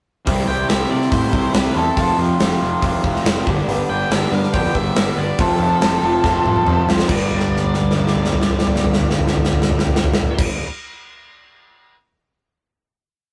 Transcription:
0.26 C2 C3 E3 G3 C4 E4, kick, open hi-hat
0.46 C2 G3 C4 E4 G5
0.68 C2 E3 G3 C4 E4 E5, snare, open hi-hat
0.89 C3 G3 C4 D5
1.02 snare
1.10 A2 C3 E3 G3 C4 E4 C5, kick, open hi-hat
1.31 C2 G3 C4 E4, kick
1.53 C2 E3 G3 C4 E4 B4, snare, open hi-hat
1.74 E2 G3 C4 E4 A4
1.96 F1 F2 C3 F3 A3 C4 F4, kick, open hi-hat
2.17 F2 A3 C4 F4
2.39 F1 F3 A3 C4 F4, snare, open hi-hat
2.61 F1 F2 C3 F3
2.82 F1 F3 A3 C4 F4, kick, open hi-hat
3.03 F1 A3 C4 F4, kick
3.16 snare
3.25 F1 F3 A3 C4 F4, snare, open hi-hat
3.46 G1 G2 D3 G3 B3 D4, kick
3.67 G1 G2 D3 G3 B3 D4 B4, open hi-hat
3.89 G1 G3 B3 D4 B4 G5
4.10 G1 G2 D3 G3 B3 D4 B4 E5, snare, open hi-hat
4.31 G2 G3 B3 D4 B4 F5
4.44 snare
4.53 F2 G2 D3 G3 B3 D4 B4 G5, kick, open hi-hat
4.74 G1 G3 B3 D4 B4 E5, kick
4.95 G1 D3 G3 B3 D4 B4, snare, open hi-hat
5.17 G1 G3 B3 D4 B4 D5
5.37 F1 F2 C3 F3 A3 C4 F4 A4, kick, open hi-hat
5.59 F2 F3 A3 C4 F4 A4
5.80 F1 C3 F3 A3 C4 F4 A4, snare, open hi-hat
6.02 F1 F2 C3 F3 C4 F4 A4
6.23 F1 F2 C3 F3 A3 C4 F4 A4, kick, snare
6.43 F1 F3 A3 C4 F4 A4, mid tom
6.56 mid tom
6.65 F2 C3 F3 A3 C4 F4 A4, mid tom
6.85 C2 F3 A3 C4 F4 A4, snare
6.90 C4
6.99 snare
7.06 G1 G2 D3 D5, kick, crash
7.10 G3 B3 D4
7.15 B4
7.31 floor tom
7.40 snare
7.48 floor tom
7.57 snare
7.65 floor tom
7.74 snare
7.82 floor tom
7.91 snare
7.98 floor tom
8.07 snare
8.15 floor tom
8.25 snare
8.33 floor tom
8.42 snare
8.50 floor tom
8.59 snare
8.67 floor tom
8.76 snare
8.84 floor tom
8.94 snare
9.01 floor tom
9.11 snare
9.19 floor tom
9.28 snare
9.36 floor tom
9.45 snare
9.53 floor tom
9.62 snare
9.70 floor tom
9.79 snare
9.87 floor tom
9.96 snare
10.04 floor tom
10.13 snare
10.21 floor tom
10.39 kick, crash

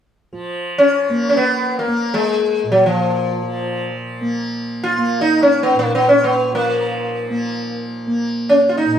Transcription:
0.33 F3
0.78 C#4
1.09 A#3
1.29 C#4
1.37 B3
1.79 A#3
1.87 A#3
2.14 G#3
2.64 A#2
2.72 F#3
2.86 F3
3.42 F3
4.21 A#3
4.84 F4
4.97 A#3
5.21 D#4
5.42 C#4
5.63 B3
5.75 A#2
5.79 A#3
5.95 B3
6.09 C#4
6.24 B3
6.52 F3 A#3
7.29 A#3
8.07 A#3
8.49 C#4
8.69 F4
8.77 D#4
8.86 A#2

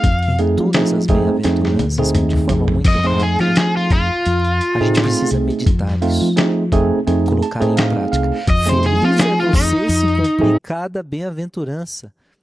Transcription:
Already playing: F5
0.04 F2, kick, closed hi-hat
0.23 closed hi-hat
0.39 A3 C4 D#4 G#4, closed hi-hat
0.58 F3
0.73 A3 C4 D#4 G#4, snare, closed hi-hat
1.08 F2 A3 C4 D#4 G#4, kick, closed hi-hat
1.43 F2 A3 C4 D#4 G#4, snare, closed hi-hat
1.65 snare
1.79 D2, closed hi-hat, high tom
1.98 A3 C4 D#4 G#4, high tom
2.15 D#2, closed hi-hat, mid tom
2.33 mid tom
2.49 F2, closed hi-hat, floor tom
2.68 floor tom
2.84 F2 D#5, kick, closed hi-hat, crash
3.03 A3 C4 D#4 G#4 C5, closed hi-hat
3.20 G#4, closed hi-hat
3.39 F3 F4, snare, closed hi-hat
3.56 G#4, snare, closed hi-hat
3.77 F4
3.90 F2 F4, kick, closed hi-hat
4.25 F2, closed hi-hat
4.44 closed hi-hat
4.61 closed hi-hat
4.80 A2 A3 C4 D#4 G#4
4.96 snare, closed hi-hat
5.31 C2, closed hi-hat
5.50 closed hi-hat
5.66 F2, kick, closed hi-hat
5.87 snare
6.02 A3 C4 D#4 F4, closed hi-hat
6.21 F3, closed hi-hat
6.36 A3 C4 D#4 G#4, snare, closed hi-hat
6.72 F2 A3 C4 D#4 G#4, kick, closed hi-hat
7.07 F2 A3 C4 D#4 G#4, closed hi-hat
7.26 closed hi-hat
7.42 A5, closed hi-hat
7.60 A2 A3 C4 D#4 G#4, closed hi-hat
7.77 F5, snare, closed hi-hat
8.12 C2 F5, closed hi-hat
8.47 F2 D#5, kick, closed hi-hat
8.66 A3 C4 D#4 G#4 C5, closed hi-hat
8.83 G#4, closed hi-hat
9.02 F3 F4, closed hi-hat
9.18 G#4, snare, closed hi-hat
9.40 F4
9.53 F2 D#4, kick, closed hi-hat
9.89 F2, closed hi-hat
10.08 closed hi-hat
10.24 closed hi-hat
10.41 A2 A3 C4 D#4 G#4

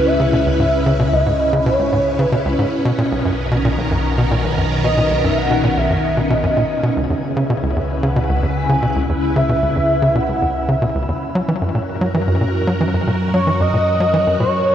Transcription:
Already playing: C#2 C#3 C#4 E4 F#4 B4
0.06 E5
0.20 C#3
0.33 B2
0.47 C#2
0.59 G#2 E5
0.86 C#3
1.00 B2
1.12 C#2 D#5
1.19 E5
1.26 G#2 D#5
1.53 C#3
1.66 B2 C#5
1.79 C#2
1.92 G#2
2.19 C#3 B4
2.32 B2
2.45 C#2
2.59 G#2
2.72 B1 B2
2.83 B2 B3
2.99 A#2
3.07 A#4
3.12 B1
3.25 F#2
3.33 D#3
3.52 B2
3.65 A#2
3.78 B1
3.91 F#2
4.18 B2
4.31 A#2
4.44 B1
4.58 F#2
4.84 B2 D#5
4.98 A#2
5.11 B1
5.24 F#2 E5
5.38 F#5
5.51 B2
5.64 A#2
5.77 B1 E5
5.90 F#2
6.17 B2
6.30 B2 D#5
6.44 F#2 D#5
6.57 A#2
6.83 B2
6.97 C#2 C#3 E5
7.10 E2
7.24 E4
7.37 C#3
7.50 B2
7.61 C#2 B4
7.76 E2
8.03 C#3 F#5
8.16 B2
8.29 C#2
8.43 E2
8.56 G#5
8.69 C#3
8.83 B2
8.96 C#2
9.09 E2
9.36 C#3 E5
9.49 B2
9.62 C#2
9.76 E2
10.02 C#3
10.15 B2 F#5
10.29 C#2
10.42 E2
10.68 C#3 E5
10.82 B2
10.95 C#2
11.08 E2
11.22 F#2
11.35 F#3
11.45 E3 F#4
11.61 F#2
11.71 A#2 A#4
12.01 F#3
12.14 E3
12.28 F#2
12.41 A#2
12.68 F#3
12.81 E3
12.94 F#2
13.08 A#2
13.34 F#3 C#5
13.47 E3
13.60 F#2 D#5
13.74 A#2
14.00 F#3
14.14 E3
14.27 F#2
14.40 A#2 C#5

